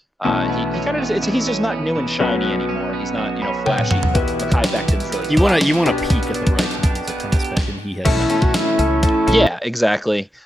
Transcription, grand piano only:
0.24 2.16 B1 medium
0.24 2.16 B2 medium
0.24 2.15 A3 medium
0.24 2.16 C#4 medium
0.24 2.16 E4 medium
0.24 2.17 A4 medium
2.18 4.11 B1 medium
2.18 4.11 B2 medium
2.18 4.10 B3 medium
2.18 4.11 C#4 medium
2.18 4.11 F#4 medium
2.18 4.12 B4 medium
3.42 3.65 B5 medium
3.66 3.89 G5 medium
3.91 4.13 F#5 medium
4.14 5.82 B1 medium
4.14 5.82 B2 medium
4.14 5.82 B3 medium
4.14 5.82 E4 medium
4.14 5.82 G4 medium
4.14 5.83 B4 medium
5.84 7.52 B1 medium
5.84 7.52 B2 medium
5.84 7.52 B3 medium
5.84 7.53 D4 medium
5.84 7.53 G4 medium
5.84 7.54 B4 medium
8.05 8.75 B2 medium
8.05 8.24 A3 medium
8.05 8.24 C#4 medium
8.05 8.25 E4 medium
8.05 8.25 A4 medium
8.29 8.49 A3 medium
8.29 8.49 C#4 medium
8.29 8.49 E4 medium
8.29 8.49 A4 medium
8.54 8.73 A3 medium
8.54 8.73 C#4 medium
8.54 8.73 E4 medium
8.54 8.74 A4 medium
8.78 8.98 A3 medium
8.78 8.98 C#4 medium
8.78 8.98 E4 medium
8.78 8.98 A4 medium
9.02 9.22 A3 medium
9.02 9.22 C#4 medium
9.02 9.22 E4 medium
9.02 9.22 A4 medium
9.27 9.46 A3 medium
9.27 9.46 C#4 medium
9.27 9.47 E4 medium
9.27 9.47 A4 medium

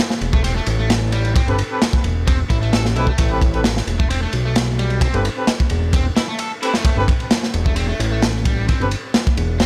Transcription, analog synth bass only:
0.21 0.61 E1 medium
0.67 1.42 A1 loud
1.48 1.63 G1 medium
2.04 2.45 E1 medium
2.50 2.95 A1 loud
2.96 3.12 B1 loud
3.19 3.82 A1 loud
3.87 4.28 E1 medium
4.33 5.08 B1 medium
5.14 5.29 G1 loud
5.71 6.11 E1 medium
6.85 6.95 G1 soft
6.97 7.12 G1 loud
7.54 7.94 E1 medium
8.00 8.74 A1 medium
8.80 8.96 G1 medium
9.37 9.66 E1 medium

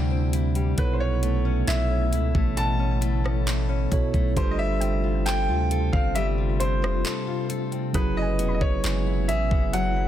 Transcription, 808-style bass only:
0.00 0.74 D2 loud
0.78 1.64 B1 loud
1.68 2.14 B1 loud
2.12 2.33 C#2 loud
2.35 3.87 A1 loud
3.92 4.13 B2 loud
4.14 4.35 B1 loud
4.37 5.50 G1 loud
5.48 5.91 D2 loud
5.93 6.84 G1 loud
6.83 7.04 F1 loud
7.95 8.41 F#1 loud
8.39 8.60 E1 medium
8.61 8.83 F#1 loud
8.84 9.30 F#1 loud
9.29 9.50 A1 loud
9.51 10.08 F#1 loud

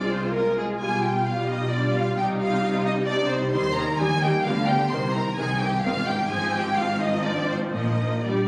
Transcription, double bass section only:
0.00 0.77 C2 medium
0.82 2.16 B1 medium
2.19 3.52 C2 medium
3.54 3.95 D#2 medium
4.00 4.41 D#2 medium
4.46 4.87 D2 loud
4.92 5.33 C2 loud
5.39 5.79 C2 loud
5.85 6.26 G#1 loud
6.32 7.71 G#1 loud
7.75 8.47 A#1 medium

